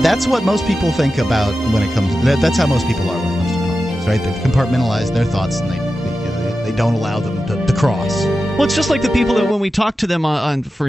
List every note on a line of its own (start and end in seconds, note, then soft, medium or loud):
0.00 0.21 D#2 soft
0.00 2.09 D#3 soft
0.00 0.94 G3 soft
0.00 0.29 C4 medium
0.00 0.30 C4 soft
0.00 0.32 C4 soft
0.00 0.31 D#4 soft
0.00 1.83 D#4 soft
0.00 0.32 F5 soft
0.00 0.32 C6 medium
0.10 0.52 G4 soft
0.31 1.07 D#2 soft
0.31 1.18 A#3 medium
0.31 0.72 C4 soft
0.31 0.73 D#4 soft
0.31 0.75 G4 soft
0.31 1.18 G5 medium
0.31 1.19 A#5 medium
0.53 2.71 G4 soft
0.73 1.16 C4 soft
0.73 1.18 C4 soft
0.73 1.16 D#4 soft
0.95 1.37 G3 soft
1.17 1.96 D#2 soft
1.17 1.60 C4 soft
1.17 2.05 C4 medium
1.17 1.59 D#4 soft
1.17 1.58 G4 soft
1.17 1.61 D#5 soft
1.17 2.07 C6 medium
1.39 1.82 G3 soft
1.61 2.50 C4 soft
1.61 2.06 C4 soft
1.61 2.06 D#4 soft
1.61 2.05 F5 soft
1.83 2.28 G3 soft
2.06 2.85 E2 soft
2.06 2.99 E3 soft
2.06 2.48 A#3 soft
2.06 3.42 A#3 medium
2.06 2.48 G4 soft
2.06 2.96 G5 medium
2.06 3.42 A#5 medium
2.29 3.00 G3 soft
2.50 2.96 C4 soft
2.50 3.00 C4 soft
2.50 2.96 E4 soft
2.73 2.99 G4 soft
2.95 3.79 F2 soft
2.95 3.88 F3 soft
2.95 3.39 A#3 soft
2.95 3.39 F4 soft
2.95 3.41 D5 soft
3.19 3.94 A#3 soft
3.40 3.90 A3 soft
3.40 3.94 D4 soft
3.40 3.91 D4 soft
3.40 3.91 A#4 soft
3.40 3.89 F5 soft
3.40 3.90 A5 medium
3.66 4.64 F4 soft
3.89 4.79 F2 soft
3.89 5.16 F3 soft
3.89 4.40 G3 soft
3.89 4.37 F4 soft
3.89 4.37 A4 soft
3.89 4.91 C5 soft
3.89 4.40 G5 medium
4.14 4.95 A3 soft
4.39 4.91 F3 soft
4.39 4.96 D#4 soft
4.39 4.92 D#4 soft
4.39 4.92 G4 soft
4.39 4.91 F5 medium
4.65 5.94 F4 soft
4.90 5.82 A#1 soft
4.90 8.00 A#2 soft
4.90 7.44 D3 soft
4.90 5.40 F4 soft
4.90 5.40 A#4 soft
4.90 7.44 D5 soft
4.90 7.49 D5 medium
5.17 6.95 F3 soft
5.43 6.69 A#3 soft
5.43 5.94 D4 soft
5.43 5.95 D5 soft
5.69 6.19 D4 soft
5.94 6.85 A#1 soft
5.94 6.46 F4 soft
5.94 6.44 F4 soft
5.94 6.46 A#4 soft
6.20 8.62 D4 soft
6.46 6.97 D4 soft
6.46 8.00 F4 soft
6.46 6.97 D5 soft
6.71 7.21 A#3 soft
6.96 7.86 A#1 soft
6.96 7.47 F3 soft
6.96 7.46 F4 soft
6.96 7.45 A#4 soft
7.22 7.72 A#3 soft
7.48 8.00 F3 soft
7.48 8.82 G3 medium
7.48 7.98 D4 soft
7.48 8.82 G4 soft
7.48 8.88 G4 soft
7.48 7.98 D5 soft
7.73 8.40 A#3 soft
7.96 8.71 G1 medium
7.96 9.52 G2 soft
7.96 8.83 G3 soft
7.96 8.83 A#3 soft
7.96 8.83 G4 soft
7.96 9.52 G4 soft
7.96 9.52 A#4 soft
7.96 8.18 D5 soft
7.96 8.83 D5 soft
7.96 8.82 A#5 soft
7.96 8.40 A#5 soft
8.19 9.52 D3 soft
8.19 8.41 G5 soft
8.41 9.52 A#3 soft
8.41 8.64 A#5 soft
8.63 9.52 D4 soft
8.63 8.86 D6 soft
8.86 9.52 G3 soft
8.86 9.52 A#3 medium
8.86 9.52 A#3 soft
8.86 9.52 G4 soft
8.86 9.52 A#4 medium
8.86 9.52 D5 soft
8.86 9.09 A#5 soft
8.86 9.52 A#5 medium
9.08 9.52 A#4 soft
9.08 9.31 G5 soft
9.31 9.52 D5 soft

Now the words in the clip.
That's what most people think about when it comes. That, that's how most people are when it comes to politics, right? They've compartmentalized their thoughts and they they, they don't allow them to, to cross. Well, it's just like the people that when we talk to them on, on, for